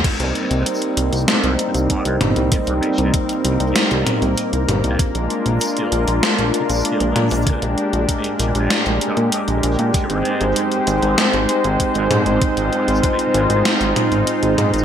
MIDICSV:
0, 0, Header, 1, 4, 480
1, 0, Start_track
1, 0, Key_signature, -3, "minor"
1, 0, Tempo, 618557
1, 35, Time_signature, 4, 2, 24, 8
1, 11514, End_track
2, 0, Start_track
2, 0, Title_t, "Analog synth pad"
2, 0, Program_c, 0, 89
2, 33, Note_on_c, 0, 63, 79
2, 34, Note_on_c, 0, 55, 91
2, 34, Note_on_c, 0, 58, 83
2, 34, Note_on_c, 0, 60, 79
2, 34, Note_on_c, 0, 70, 92
2, 3843, Note_off_c, 0, 60, 0
2, 3843, Note_off_c, 0, 63, 0
2, 3844, Note_off_c, 0, 55, 0
2, 3873, Note_on_c, 0, 56, 87
2, 3873, Note_on_c, 0, 62, 79
2, 3873, Note_on_c, 0, 65, 84
2, 5775, Note_off_c, 0, 65, 0
2, 5793, Note_on_c, 0, 67, 78
2, 7683, Note_off_c, 0, 62, 0
2, 7684, Note_off_c, 0, 58, 0
2, 7684, Note_off_c, 0, 70, 0
2, 7716, Note_on_c, 0, 60, 79
2, 7717, Note_on_c, 0, 63, 84
2, 7717, Note_on_c, 0, 72, 97
2, 9603, Note_off_c, 0, 67, 0
2, 9636, Note_on_c, 0, 65, 79
2, 11514, Note_off_c, 0, 56, 0
2, 11514, Note_off_c, 0, 60, 0
2, 11514, Note_off_c, 0, 63, 0
2, 11514, Note_off_c, 0, 65, 0
2, 11514, Note_off_c, 0, 72, 0
2, 11514, End_track
3, 0, Start_track
3, 0, Title_t, "Analog synth bass"
3, 0, Program_c, 1, 38
3, 154, Note_on_c, 1, 36, 80
3, 258, Note_off_c, 1, 36, 0
3, 393, Note_on_c, 1, 36, 79
3, 498, Note_off_c, 1, 36, 0
3, 754, Note_on_c, 1, 36, 89
3, 858, Note_off_c, 1, 36, 0
3, 873, Note_on_c, 1, 36, 81
3, 978, Note_off_c, 1, 36, 0
3, 1114, Note_on_c, 1, 36, 79
3, 1218, Note_off_c, 1, 36, 0
3, 1354, Note_on_c, 1, 36, 82
3, 1458, Note_off_c, 1, 36, 0
3, 1594, Note_on_c, 1, 36, 73
3, 1698, Note_off_c, 1, 36, 0
3, 1714, Note_on_c, 1, 31, 90
3, 1818, Note_off_c, 1, 31, 0
3, 1834, Note_on_c, 1, 36, 83
3, 1938, Note_off_c, 1, 36, 0
3, 2075, Note_on_c, 1, 36, 74
3, 2179, Note_off_c, 1, 36, 0
3, 2316, Note_on_c, 1, 36, 83
3, 2419, Note_off_c, 1, 36, 0
3, 2675, Note_on_c, 1, 36, 90
3, 2778, Note_off_c, 1, 36, 0
3, 2795, Note_on_c, 1, 36, 79
3, 2899, Note_off_c, 1, 36, 0
3, 3035, Note_on_c, 1, 36, 77
3, 3139, Note_off_c, 1, 36, 0
3, 3275, Note_on_c, 1, 36, 79
3, 3379, Note_off_c, 1, 36, 0
3, 3515, Note_on_c, 1, 36, 72
3, 3619, Note_off_c, 1, 36, 0
3, 3636, Note_on_c, 1, 31, 93
3, 3739, Note_off_c, 1, 31, 0
3, 3756, Note_on_c, 1, 36, 86
3, 3859, Note_off_c, 1, 36, 0
3, 3995, Note_on_c, 1, 34, 73
3, 4099, Note_off_c, 1, 34, 0
3, 4235, Note_on_c, 1, 34, 81
3, 4339, Note_off_c, 1, 34, 0
3, 4595, Note_on_c, 1, 34, 90
3, 4699, Note_off_c, 1, 34, 0
3, 4716, Note_on_c, 1, 34, 81
3, 4819, Note_off_c, 1, 34, 0
3, 4955, Note_on_c, 1, 34, 77
3, 5059, Note_off_c, 1, 34, 0
3, 5196, Note_on_c, 1, 34, 80
3, 5299, Note_off_c, 1, 34, 0
3, 5435, Note_on_c, 1, 34, 74
3, 5539, Note_off_c, 1, 34, 0
3, 5555, Note_on_c, 1, 46, 96
3, 5659, Note_off_c, 1, 46, 0
3, 5676, Note_on_c, 1, 34, 83
3, 5779, Note_off_c, 1, 34, 0
3, 5916, Note_on_c, 1, 34, 77
3, 6019, Note_off_c, 1, 34, 0
3, 6156, Note_on_c, 1, 34, 81
3, 6259, Note_off_c, 1, 34, 0
3, 6515, Note_on_c, 1, 34, 93
3, 6619, Note_off_c, 1, 34, 0
3, 6636, Note_on_c, 1, 34, 81
3, 6739, Note_off_c, 1, 34, 0
3, 6876, Note_on_c, 1, 34, 78
3, 6979, Note_off_c, 1, 34, 0
3, 7116, Note_on_c, 1, 46, 83
3, 7219, Note_off_c, 1, 46, 0
3, 7356, Note_on_c, 1, 34, 74
3, 7459, Note_off_c, 1, 34, 0
3, 7477, Note_on_c, 1, 34, 92
3, 7579, Note_off_c, 1, 34, 0
3, 7597, Note_on_c, 1, 46, 85
3, 7699, Note_off_c, 1, 46, 0
3, 7836, Note_on_c, 1, 32, 73
3, 7939, Note_off_c, 1, 32, 0
3, 8076, Note_on_c, 1, 32, 80
3, 8179, Note_off_c, 1, 32, 0
3, 8436, Note_on_c, 1, 32, 92
3, 8539, Note_off_c, 1, 32, 0
3, 8556, Note_on_c, 1, 32, 81
3, 8659, Note_off_c, 1, 32, 0
3, 8796, Note_on_c, 1, 32, 76
3, 8899, Note_off_c, 1, 32, 0
3, 9036, Note_on_c, 1, 32, 82
3, 9139, Note_off_c, 1, 32, 0
3, 9276, Note_on_c, 1, 32, 74
3, 9379, Note_off_c, 1, 32, 0
3, 9395, Note_on_c, 1, 44, 98
3, 9498, Note_off_c, 1, 44, 0
3, 9514, Note_on_c, 1, 32, 84
3, 9618, Note_off_c, 1, 32, 0
3, 9755, Note_on_c, 1, 32, 75
3, 9859, Note_off_c, 1, 32, 0
3, 9994, Note_on_c, 1, 32, 82
3, 10098, Note_off_c, 1, 32, 0
3, 10355, Note_on_c, 1, 32, 91
3, 10459, Note_off_c, 1, 32, 0
3, 10474, Note_on_c, 1, 32, 79
3, 10578, Note_off_c, 1, 32, 0
3, 10715, Note_on_c, 1, 32, 76
3, 10819, Note_off_c, 1, 32, 0
3, 10956, Note_on_c, 1, 32, 80
3, 11059, Note_off_c, 1, 32, 0
3, 11194, Note_on_c, 1, 32, 77
3, 11298, Note_off_c, 1, 32, 0
3, 11315, Note_on_c, 1, 44, 97
3, 11419, Note_off_c, 1, 44, 0
3, 11434, Note_on_c, 1, 32, 80
3, 11514, Note_off_c, 1, 32, 0
3, 11514, End_track
4, 0, Start_track
4, 0, Title_t, "Drums"
4, 34, Note_on_c, 9, 36, 117
4, 35, Note_on_c, 9, 42, 93
4, 35, Note_on_c, 9, 49, 90
4, 111, Note_off_c, 9, 36, 0
4, 112, Note_off_c, 9, 42, 0
4, 112, Note_off_c, 9, 49, 0
4, 154, Note_on_c, 9, 42, 37
4, 232, Note_off_c, 9, 42, 0
4, 274, Note_on_c, 9, 42, 37
4, 352, Note_off_c, 9, 42, 0
4, 394, Note_on_c, 9, 42, 39
4, 471, Note_off_c, 9, 42, 0
4, 514, Note_on_c, 9, 42, 88
4, 592, Note_off_c, 9, 42, 0
4, 634, Note_on_c, 9, 42, 40
4, 712, Note_off_c, 9, 42, 0
4, 754, Note_on_c, 9, 42, 66
4, 832, Note_off_c, 9, 42, 0
4, 874, Note_on_c, 9, 42, 41
4, 951, Note_off_c, 9, 42, 0
4, 993, Note_on_c, 9, 38, 106
4, 993, Note_on_c, 9, 42, 82
4, 1071, Note_off_c, 9, 38, 0
4, 1071, Note_off_c, 9, 42, 0
4, 1114, Note_on_c, 9, 42, 39
4, 1192, Note_off_c, 9, 42, 0
4, 1234, Note_on_c, 9, 42, 67
4, 1311, Note_off_c, 9, 42, 0
4, 1354, Note_on_c, 9, 42, 36
4, 1431, Note_off_c, 9, 42, 0
4, 1473, Note_on_c, 9, 42, 92
4, 1474, Note_on_c, 9, 36, 58
4, 1551, Note_off_c, 9, 42, 0
4, 1552, Note_off_c, 9, 36, 0
4, 1593, Note_on_c, 9, 42, 41
4, 1671, Note_off_c, 9, 42, 0
4, 1713, Note_on_c, 9, 42, 63
4, 1713, Note_on_c, 9, 47, 92
4, 1791, Note_off_c, 9, 42, 0
4, 1791, Note_off_c, 9, 47, 0
4, 1833, Note_on_c, 9, 42, 41
4, 1911, Note_off_c, 9, 42, 0
4, 1953, Note_on_c, 9, 42, 92
4, 1954, Note_on_c, 9, 36, 119
4, 2031, Note_off_c, 9, 42, 0
4, 2032, Note_off_c, 9, 36, 0
4, 2073, Note_on_c, 9, 42, 39
4, 2151, Note_off_c, 9, 42, 0
4, 2194, Note_on_c, 9, 42, 37
4, 2271, Note_off_c, 9, 42, 0
4, 2314, Note_on_c, 9, 42, 39
4, 2392, Note_off_c, 9, 42, 0
4, 2434, Note_on_c, 9, 36, 109
4, 2434, Note_on_c, 9, 42, 89
4, 2512, Note_off_c, 9, 36, 0
4, 2512, Note_off_c, 9, 42, 0
4, 2555, Note_on_c, 9, 42, 40
4, 2632, Note_off_c, 9, 42, 0
4, 2674, Note_on_c, 9, 42, 65
4, 2752, Note_off_c, 9, 42, 0
4, 2795, Note_on_c, 9, 42, 41
4, 2872, Note_off_c, 9, 42, 0
4, 2915, Note_on_c, 9, 38, 109
4, 2915, Note_on_c, 9, 42, 88
4, 2992, Note_off_c, 9, 38, 0
4, 2992, Note_off_c, 9, 42, 0
4, 3035, Note_on_c, 9, 42, 40
4, 3112, Note_off_c, 9, 42, 0
4, 3155, Note_on_c, 9, 42, 68
4, 3155, Note_on_c, 9, 47, 89
4, 3232, Note_off_c, 9, 42, 0
4, 3232, Note_off_c, 9, 47, 0
4, 3275, Note_on_c, 9, 42, 37
4, 3353, Note_off_c, 9, 42, 0
4, 3395, Note_on_c, 9, 42, 92
4, 3473, Note_off_c, 9, 42, 0
4, 3516, Note_on_c, 9, 42, 42
4, 3593, Note_off_c, 9, 42, 0
4, 3636, Note_on_c, 9, 42, 64
4, 3636, Note_on_c, 9, 47, 59
4, 3713, Note_off_c, 9, 42, 0
4, 3713, Note_off_c, 9, 47, 0
4, 3756, Note_on_c, 9, 42, 40
4, 3833, Note_off_c, 9, 42, 0
4, 3874, Note_on_c, 9, 36, 116
4, 3875, Note_on_c, 9, 42, 96
4, 3952, Note_off_c, 9, 36, 0
4, 3953, Note_off_c, 9, 42, 0
4, 3996, Note_on_c, 9, 42, 38
4, 4074, Note_off_c, 9, 42, 0
4, 4115, Note_on_c, 9, 42, 35
4, 4193, Note_off_c, 9, 42, 0
4, 4235, Note_on_c, 9, 42, 38
4, 4313, Note_off_c, 9, 42, 0
4, 4355, Note_on_c, 9, 42, 89
4, 4433, Note_off_c, 9, 42, 0
4, 4475, Note_on_c, 9, 42, 40
4, 4552, Note_off_c, 9, 42, 0
4, 4594, Note_on_c, 9, 42, 65
4, 4672, Note_off_c, 9, 42, 0
4, 4715, Note_on_c, 9, 42, 43
4, 4792, Note_off_c, 9, 42, 0
4, 4834, Note_on_c, 9, 38, 114
4, 4834, Note_on_c, 9, 42, 85
4, 4912, Note_off_c, 9, 38, 0
4, 4912, Note_off_c, 9, 42, 0
4, 4955, Note_on_c, 9, 42, 40
4, 5032, Note_off_c, 9, 42, 0
4, 5075, Note_on_c, 9, 42, 66
4, 5153, Note_off_c, 9, 42, 0
4, 5195, Note_on_c, 9, 42, 36
4, 5273, Note_off_c, 9, 42, 0
4, 5315, Note_on_c, 9, 42, 91
4, 5393, Note_off_c, 9, 42, 0
4, 5435, Note_on_c, 9, 42, 40
4, 5513, Note_off_c, 9, 42, 0
4, 5554, Note_on_c, 9, 42, 62
4, 5554, Note_on_c, 9, 47, 85
4, 5632, Note_off_c, 9, 42, 0
4, 5632, Note_off_c, 9, 47, 0
4, 5675, Note_on_c, 9, 42, 39
4, 5752, Note_off_c, 9, 42, 0
4, 5794, Note_on_c, 9, 36, 122
4, 5795, Note_on_c, 9, 42, 91
4, 5872, Note_off_c, 9, 36, 0
4, 5872, Note_off_c, 9, 42, 0
4, 5915, Note_on_c, 9, 42, 36
4, 5992, Note_off_c, 9, 42, 0
4, 6035, Note_on_c, 9, 42, 34
4, 6112, Note_off_c, 9, 42, 0
4, 6155, Note_on_c, 9, 42, 36
4, 6233, Note_off_c, 9, 42, 0
4, 6274, Note_on_c, 9, 36, 57
4, 6275, Note_on_c, 9, 42, 87
4, 6352, Note_off_c, 9, 36, 0
4, 6353, Note_off_c, 9, 42, 0
4, 6395, Note_on_c, 9, 42, 39
4, 6473, Note_off_c, 9, 42, 0
4, 6515, Note_on_c, 9, 42, 58
4, 6592, Note_off_c, 9, 42, 0
4, 6635, Note_on_c, 9, 42, 39
4, 6712, Note_off_c, 9, 42, 0
4, 6755, Note_on_c, 9, 38, 112
4, 6755, Note_on_c, 9, 42, 82
4, 6832, Note_off_c, 9, 38, 0
4, 6832, Note_off_c, 9, 42, 0
4, 6875, Note_on_c, 9, 42, 37
4, 6953, Note_off_c, 9, 42, 0
4, 6995, Note_on_c, 9, 42, 66
4, 7072, Note_off_c, 9, 42, 0
4, 7115, Note_on_c, 9, 42, 35
4, 7193, Note_off_c, 9, 42, 0
4, 7234, Note_on_c, 9, 42, 84
4, 7312, Note_off_c, 9, 42, 0
4, 7355, Note_on_c, 9, 42, 37
4, 7432, Note_off_c, 9, 42, 0
4, 7475, Note_on_c, 9, 42, 62
4, 7553, Note_off_c, 9, 42, 0
4, 7595, Note_on_c, 9, 42, 39
4, 7673, Note_off_c, 9, 42, 0
4, 7715, Note_on_c, 9, 36, 117
4, 7716, Note_on_c, 9, 42, 85
4, 7793, Note_off_c, 9, 36, 0
4, 7793, Note_off_c, 9, 42, 0
4, 7836, Note_on_c, 9, 42, 36
4, 7913, Note_off_c, 9, 42, 0
4, 7956, Note_on_c, 9, 42, 34
4, 8034, Note_off_c, 9, 42, 0
4, 8075, Note_on_c, 9, 42, 36
4, 8153, Note_off_c, 9, 42, 0
4, 8195, Note_on_c, 9, 42, 87
4, 8273, Note_off_c, 9, 42, 0
4, 8315, Note_on_c, 9, 42, 36
4, 8393, Note_off_c, 9, 42, 0
4, 8435, Note_on_c, 9, 42, 58
4, 8513, Note_off_c, 9, 42, 0
4, 8555, Note_on_c, 9, 42, 39
4, 8633, Note_off_c, 9, 42, 0
4, 8675, Note_on_c, 9, 38, 113
4, 8675, Note_on_c, 9, 42, 83
4, 8753, Note_off_c, 9, 38, 0
4, 8753, Note_off_c, 9, 42, 0
4, 8795, Note_on_c, 9, 42, 35
4, 8873, Note_off_c, 9, 42, 0
4, 8916, Note_on_c, 9, 42, 62
4, 8993, Note_off_c, 9, 42, 0
4, 9035, Note_on_c, 9, 42, 35
4, 9113, Note_off_c, 9, 42, 0
4, 9155, Note_on_c, 9, 36, 59
4, 9155, Note_on_c, 9, 42, 86
4, 9232, Note_off_c, 9, 36, 0
4, 9233, Note_off_c, 9, 42, 0
4, 9275, Note_on_c, 9, 42, 38
4, 9352, Note_off_c, 9, 42, 0
4, 9395, Note_on_c, 9, 42, 58
4, 9395, Note_on_c, 9, 47, 84
4, 9472, Note_off_c, 9, 42, 0
4, 9472, Note_off_c, 9, 47, 0
4, 9514, Note_on_c, 9, 42, 37
4, 9592, Note_off_c, 9, 42, 0
4, 9634, Note_on_c, 9, 42, 85
4, 9635, Note_on_c, 9, 36, 111
4, 9712, Note_off_c, 9, 36, 0
4, 9712, Note_off_c, 9, 42, 0
4, 9755, Note_on_c, 9, 42, 35
4, 9832, Note_off_c, 9, 42, 0
4, 9875, Note_on_c, 9, 42, 32
4, 9953, Note_off_c, 9, 42, 0
4, 9995, Note_on_c, 9, 42, 34
4, 10073, Note_off_c, 9, 42, 0
4, 10115, Note_on_c, 9, 36, 96
4, 10115, Note_on_c, 9, 42, 85
4, 10192, Note_off_c, 9, 36, 0
4, 10193, Note_off_c, 9, 42, 0
4, 10235, Note_on_c, 9, 42, 36
4, 10312, Note_off_c, 9, 42, 0
4, 10355, Note_on_c, 9, 42, 61
4, 10433, Note_off_c, 9, 42, 0
4, 10475, Note_on_c, 9, 42, 40
4, 10553, Note_off_c, 9, 42, 0
4, 10595, Note_on_c, 9, 38, 105
4, 10595, Note_on_c, 9, 42, 82
4, 10673, Note_off_c, 9, 38, 0
4, 10673, Note_off_c, 9, 42, 0
4, 10715, Note_on_c, 9, 42, 35
4, 10793, Note_off_c, 9, 42, 0
4, 10835, Note_on_c, 9, 42, 60
4, 10835, Note_on_c, 9, 47, 90
4, 10913, Note_off_c, 9, 42, 0
4, 10913, Note_off_c, 9, 47, 0
4, 10955, Note_on_c, 9, 42, 35
4, 11033, Note_off_c, 9, 42, 0
4, 11074, Note_on_c, 9, 42, 85
4, 11152, Note_off_c, 9, 42, 0
4, 11195, Note_on_c, 9, 42, 38
4, 11272, Note_off_c, 9, 42, 0
4, 11315, Note_on_c, 9, 42, 56
4, 11315, Note_on_c, 9, 47, 56
4, 11393, Note_off_c, 9, 42, 0
4, 11393, Note_off_c, 9, 47, 0
4, 11435, Note_on_c, 9, 42, 36
4, 11513, Note_off_c, 9, 42, 0
4, 11514, End_track
0, 0, End_of_file